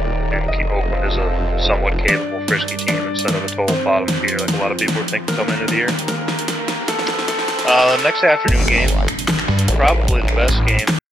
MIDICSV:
0, 0, Header, 1, 8, 480
1, 0, Start_track
1, 0, Key_signature, -2, "minor"
1, 0, Tempo, 400000
1, 578, Time_signature, 4, 2, 24, 8
1, 13186, End_track
2, 0, Start_track
2, 0, Title_t, "Grand piano"
2, 0, Program_c, 0, 0
2, 0, Note_on_c, 0, 74, 89
2, 487, Note_off_c, 0, 74, 0
2, 578, Note_on_c, 0, 75, 88
2, 2407, Note_off_c, 0, 75, 0
2, 2498, Note_on_c, 0, 62, 72
2, 2499, Note_on_c, 0, 74, 91
2, 3367, Note_off_c, 0, 62, 0
2, 3367, Note_off_c, 0, 74, 0
2, 3458, Note_on_c, 0, 62, 76
2, 3458, Note_on_c, 0, 74, 90
2, 4327, Note_off_c, 0, 62, 0
2, 4327, Note_off_c, 0, 74, 0
2, 4418, Note_on_c, 0, 60, 74
2, 4418, Note_on_c, 0, 72, 89
2, 6247, Note_off_c, 0, 60, 0
2, 6247, Note_off_c, 0, 72, 0
2, 6338, Note_on_c, 0, 58, 70
2, 6338, Note_on_c, 0, 70, 91
2, 7207, Note_off_c, 0, 58, 0
2, 7207, Note_off_c, 0, 70, 0
2, 7298, Note_on_c, 0, 58, 72
2, 7298, Note_on_c, 0, 70, 90
2, 8167, Note_off_c, 0, 58, 0
2, 8167, Note_off_c, 0, 70, 0
2, 8258, Note_on_c, 0, 57, 75
2, 8258, Note_on_c, 0, 69, 98
2, 8719, Note_off_c, 0, 69, 0
2, 8720, Note_off_c, 0, 57, 0
2, 8737, Note_on_c, 0, 69, 101
2, 8738, Note_on_c, 0, 57, 77
2, 9199, Note_off_c, 0, 57, 0
2, 9199, Note_off_c, 0, 69, 0
2, 9217, Note_on_c, 0, 57, 78
2, 9217, Note_on_c, 0, 69, 101
2, 9438, Note_off_c, 0, 57, 0
2, 9439, Note_off_c, 0, 69, 0
2, 9456, Note_on_c, 0, 57, 77
2, 9457, Note_on_c, 0, 69, 100
2, 9678, Note_off_c, 0, 57, 0
2, 9678, Note_off_c, 0, 69, 0
2, 9696, Note_on_c, 0, 57, 80
2, 9696, Note_on_c, 0, 69, 103
2, 9919, Note_off_c, 0, 57, 0
2, 9919, Note_off_c, 0, 69, 0
2, 9937, Note_on_c, 0, 57, 79
2, 9937, Note_on_c, 0, 69, 102
2, 10159, Note_off_c, 0, 57, 0
2, 10159, Note_off_c, 0, 69, 0
2, 13186, End_track
3, 0, Start_track
3, 0, Title_t, "Analog synth pad"
3, 0, Program_c, 1, 89
3, 0, Note_on_c, 1, 51, 78
3, 0, Note_on_c, 1, 63, 73
3, 0, Note_on_c, 1, 67, 70
3, 0, Note_on_c, 1, 70, 71
3, 0, Note_on_c, 1, 82, 86
3, 559, Note_off_c, 1, 51, 0
3, 559, Note_off_c, 1, 63, 0
3, 559, Note_off_c, 1, 67, 0
3, 559, Note_off_c, 1, 70, 0
3, 559, Note_off_c, 1, 82, 0
3, 579, Note_on_c, 1, 60, 77
3, 579, Note_on_c, 1, 65, 72
3, 579, Note_on_c, 1, 69, 85
3, 2479, Note_off_c, 1, 60, 0
3, 2479, Note_off_c, 1, 65, 0
3, 2479, Note_off_c, 1, 69, 0
3, 2499, Note_on_c, 1, 43, 78
3, 2499, Note_on_c, 1, 55, 74
3, 2499, Note_on_c, 1, 62, 73
3, 2499, Note_on_c, 1, 70, 74
3, 2499, Note_on_c, 1, 74, 84
3, 4399, Note_off_c, 1, 55, 0
3, 4399, Note_off_c, 1, 62, 0
3, 4399, Note_off_c, 1, 70, 0
3, 4400, Note_off_c, 1, 43, 0
3, 4400, Note_off_c, 1, 74, 0
3, 4418, Note_on_c, 1, 41, 81
3, 4418, Note_on_c, 1, 53, 74
3, 4418, Note_on_c, 1, 60, 73
3, 4418, Note_on_c, 1, 69, 74
3, 4418, Note_on_c, 1, 72, 90
3, 6319, Note_off_c, 1, 41, 0
3, 6319, Note_off_c, 1, 53, 0
3, 6319, Note_off_c, 1, 60, 0
3, 6319, Note_off_c, 1, 69, 0
3, 6319, Note_off_c, 1, 72, 0
3, 6339, Note_on_c, 1, 39, 83
3, 6339, Note_on_c, 1, 51, 72
3, 6339, Note_on_c, 1, 58, 71
3, 6339, Note_on_c, 1, 67, 75
3, 6339, Note_on_c, 1, 70, 89
3, 8239, Note_off_c, 1, 39, 0
3, 8239, Note_off_c, 1, 51, 0
3, 8239, Note_off_c, 1, 58, 0
3, 8239, Note_off_c, 1, 67, 0
3, 8239, Note_off_c, 1, 70, 0
3, 8257, Note_on_c, 1, 53, 74
3, 8257, Note_on_c, 1, 60, 75
3, 8257, Note_on_c, 1, 69, 73
3, 8257, Note_on_c, 1, 72, 87
3, 8258, Note_on_c, 1, 41, 78
3, 9683, Note_off_c, 1, 53, 0
3, 9683, Note_off_c, 1, 60, 0
3, 9683, Note_off_c, 1, 69, 0
3, 9683, Note_off_c, 1, 72, 0
3, 9684, Note_off_c, 1, 41, 0
3, 10178, Note_on_c, 1, 55, 82
3, 10178, Note_on_c, 1, 58, 74
3, 10178, Note_on_c, 1, 62, 89
3, 13186, Note_off_c, 1, 55, 0
3, 13186, Note_off_c, 1, 58, 0
3, 13186, Note_off_c, 1, 62, 0
3, 13186, End_track
4, 0, Start_track
4, 0, Title_t, "Detuned saw bass"
4, 0, Program_c, 2, 39
4, 11378, Note_on_c, 2, 43, 98
4, 11600, Note_off_c, 2, 43, 0
4, 12578, Note_on_c, 2, 33, 98
4, 12924, Note_off_c, 2, 33, 0
4, 13186, End_track
5, 0, Start_track
5, 0, Title_t, "Wobble bass"
5, 0, Program_c, 3, 39
5, 0, Note_on_c, 3, 27, 87
5, 555, Note_off_c, 3, 27, 0
5, 578, Note_on_c, 3, 29, 86
5, 2475, Note_off_c, 3, 29, 0
5, 10178, Note_on_c, 3, 31, 99
5, 10880, Note_off_c, 3, 31, 0
5, 11618, Note_on_c, 3, 33, 99
5, 12560, Note_off_c, 3, 33, 0
5, 13186, End_track
6, 0, Start_track
6, 0, Title_t, "Impact"
6, 0, Program_c, 4, 103
6, 10178, Note_on_c, 4, 60, 73
6, 12098, Note_off_c, 4, 60, 0
6, 13186, End_track
7, 0, Start_track
7, 0, Title_t, "Riser"
7, 0, Program_c, 5, 103
7, 2498, Note_on_c, 5, 60, 78
7, 9698, Note_off_c, 5, 60, 0
7, 13186, End_track
8, 0, Start_track
8, 0, Title_t, "Drums"
8, 2498, Note_on_c, 9, 38, 46
8, 2498, Note_on_c, 9, 42, 78
8, 2618, Note_off_c, 9, 38, 0
8, 2618, Note_off_c, 9, 42, 0
8, 2978, Note_on_c, 9, 38, 48
8, 2978, Note_on_c, 9, 42, 78
8, 3098, Note_off_c, 9, 38, 0
8, 3098, Note_off_c, 9, 42, 0
8, 3218, Note_on_c, 9, 42, 51
8, 3338, Note_off_c, 9, 42, 0
8, 3344, Note_on_c, 9, 42, 54
8, 3458, Note_off_c, 9, 42, 0
8, 3458, Note_on_c, 9, 38, 50
8, 3458, Note_on_c, 9, 42, 81
8, 3578, Note_off_c, 9, 38, 0
8, 3578, Note_off_c, 9, 42, 0
8, 3824, Note_on_c, 9, 42, 55
8, 3938, Note_off_c, 9, 42, 0
8, 3938, Note_on_c, 9, 38, 55
8, 3938, Note_on_c, 9, 42, 81
8, 4058, Note_off_c, 9, 38, 0
8, 4058, Note_off_c, 9, 42, 0
8, 4178, Note_on_c, 9, 42, 52
8, 4298, Note_off_c, 9, 42, 0
8, 4418, Note_on_c, 9, 38, 58
8, 4418, Note_on_c, 9, 42, 77
8, 4538, Note_off_c, 9, 38, 0
8, 4538, Note_off_c, 9, 42, 0
8, 4898, Note_on_c, 9, 38, 61
8, 4898, Note_on_c, 9, 42, 77
8, 5018, Note_off_c, 9, 38, 0
8, 5018, Note_off_c, 9, 42, 0
8, 5138, Note_on_c, 9, 42, 52
8, 5258, Note_off_c, 9, 42, 0
8, 5264, Note_on_c, 9, 42, 53
8, 5378, Note_off_c, 9, 42, 0
8, 5378, Note_on_c, 9, 38, 66
8, 5378, Note_on_c, 9, 42, 78
8, 5498, Note_off_c, 9, 38, 0
8, 5498, Note_off_c, 9, 42, 0
8, 5744, Note_on_c, 9, 42, 54
8, 5858, Note_off_c, 9, 42, 0
8, 5858, Note_on_c, 9, 38, 70
8, 5858, Note_on_c, 9, 42, 79
8, 5978, Note_off_c, 9, 38, 0
8, 5978, Note_off_c, 9, 42, 0
8, 6098, Note_on_c, 9, 42, 52
8, 6218, Note_off_c, 9, 42, 0
8, 6338, Note_on_c, 9, 38, 72
8, 6338, Note_on_c, 9, 42, 74
8, 6458, Note_off_c, 9, 38, 0
8, 6458, Note_off_c, 9, 42, 0
8, 6578, Note_on_c, 9, 38, 74
8, 6698, Note_off_c, 9, 38, 0
8, 6818, Note_on_c, 9, 38, 77
8, 6818, Note_on_c, 9, 42, 77
8, 6938, Note_off_c, 9, 38, 0
8, 6938, Note_off_c, 9, 42, 0
8, 7058, Note_on_c, 9, 38, 77
8, 7058, Note_on_c, 9, 42, 49
8, 7178, Note_off_c, 9, 38, 0
8, 7178, Note_off_c, 9, 42, 0
8, 7184, Note_on_c, 9, 42, 51
8, 7298, Note_off_c, 9, 42, 0
8, 7298, Note_on_c, 9, 38, 80
8, 7298, Note_on_c, 9, 42, 76
8, 7418, Note_off_c, 9, 38, 0
8, 7418, Note_off_c, 9, 42, 0
8, 7538, Note_on_c, 9, 38, 85
8, 7658, Note_off_c, 9, 38, 0
8, 7664, Note_on_c, 9, 42, 51
8, 7778, Note_off_c, 9, 42, 0
8, 7778, Note_on_c, 9, 38, 88
8, 7778, Note_on_c, 9, 42, 78
8, 7898, Note_off_c, 9, 38, 0
8, 7898, Note_off_c, 9, 42, 0
8, 8018, Note_on_c, 9, 38, 87
8, 8018, Note_on_c, 9, 42, 51
8, 8138, Note_off_c, 9, 38, 0
8, 8138, Note_off_c, 9, 42, 0
8, 8258, Note_on_c, 9, 38, 90
8, 8258, Note_on_c, 9, 42, 78
8, 8378, Note_off_c, 9, 38, 0
8, 8378, Note_off_c, 9, 42, 0
8, 8384, Note_on_c, 9, 38, 82
8, 8497, Note_off_c, 9, 38, 0
8, 8497, Note_on_c, 9, 38, 90
8, 8617, Note_off_c, 9, 38, 0
8, 8624, Note_on_c, 9, 38, 86
8, 8738, Note_off_c, 9, 38, 0
8, 8738, Note_on_c, 9, 38, 96
8, 8738, Note_on_c, 9, 42, 76
8, 8858, Note_off_c, 9, 38, 0
8, 8858, Note_off_c, 9, 42, 0
8, 8864, Note_on_c, 9, 38, 86
8, 8978, Note_off_c, 9, 38, 0
8, 8978, Note_on_c, 9, 38, 99
8, 8978, Note_on_c, 9, 42, 51
8, 9098, Note_off_c, 9, 38, 0
8, 9098, Note_off_c, 9, 42, 0
8, 9104, Note_on_c, 9, 38, 89
8, 9104, Note_on_c, 9, 42, 52
8, 9218, Note_off_c, 9, 38, 0
8, 9218, Note_off_c, 9, 42, 0
8, 9218, Note_on_c, 9, 38, 105
8, 9218, Note_on_c, 9, 42, 77
8, 9338, Note_off_c, 9, 38, 0
8, 9338, Note_off_c, 9, 42, 0
8, 9344, Note_on_c, 9, 38, 92
8, 9458, Note_off_c, 9, 38, 0
8, 9458, Note_on_c, 9, 38, 107
8, 9578, Note_off_c, 9, 38, 0
8, 9584, Note_on_c, 9, 38, 94
8, 9584, Note_on_c, 9, 42, 50
8, 9704, Note_off_c, 9, 38, 0
8, 9704, Note_off_c, 9, 42, 0
8, 10178, Note_on_c, 9, 36, 120
8, 10178, Note_on_c, 9, 42, 83
8, 10178, Note_on_c, 9, 49, 105
8, 10298, Note_off_c, 9, 36, 0
8, 10298, Note_off_c, 9, 42, 0
8, 10298, Note_off_c, 9, 49, 0
8, 10418, Note_on_c, 9, 26, 53
8, 10538, Note_off_c, 9, 26, 0
8, 10658, Note_on_c, 9, 42, 82
8, 10778, Note_off_c, 9, 42, 0
8, 10898, Note_on_c, 9, 26, 52
8, 10898, Note_on_c, 9, 42, 55
8, 11018, Note_off_c, 9, 26, 0
8, 11018, Note_off_c, 9, 42, 0
8, 11024, Note_on_c, 9, 42, 56
8, 11138, Note_off_c, 9, 42, 0
8, 11138, Note_on_c, 9, 38, 122
8, 11138, Note_on_c, 9, 39, 95
8, 11138, Note_on_c, 9, 42, 86
8, 11258, Note_off_c, 9, 38, 0
8, 11258, Note_off_c, 9, 39, 0
8, 11258, Note_off_c, 9, 42, 0
8, 11264, Note_on_c, 9, 26, 53
8, 11384, Note_off_c, 9, 26, 0
8, 11504, Note_on_c, 9, 42, 57
8, 11618, Note_off_c, 9, 42, 0
8, 11618, Note_on_c, 9, 42, 84
8, 11738, Note_off_c, 9, 42, 0
8, 11858, Note_on_c, 9, 26, 54
8, 11858, Note_on_c, 9, 42, 53
8, 11978, Note_off_c, 9, 26, 0
8, 11978, Note_off_c, 9, 42, 0
8, 12098, Note_on_c, 9, 36, 127
8, 12098, Note_on_c, 9, 42, 83
8, 12218, Note_off_c, 9, 36, 0
8, 12218, Note_off_c, 9, 42, 0
8, 12338, Note_on_c, 9, 26, 53
8, 12458, Note_off_c, 9, 26, 0
8, 12578, Note_on_c, 9, 42, 79
8, 12698, Note_off_c, 9, 42, 0
8, 12818, Note_on_c, 9, 26, 51
8, 12818, Note_on_c, 9, 42, 54
8, 12938, Note_off_c, 9, 26, 0
8, 12938, Note_off_c, 9, 42, 0
8, 12945, Note_on_c, 9, 42, 53
8, 13059, Note_off_c, 9, 42, 0
8, 13059, Note_on_c, 9, 38, 125
8, 13059, Note_on_c, 9, 39, 99
8, 13059, Note_on_c, 9, 42, 84
8, 13179, Note_off_c, 9, 38, 0
8, 13179, Note_off_c, 9, 39, 0
8, 13179, Note_off_c, 9, 42, 0
8, 13186, End_track
0, 0, End_of_file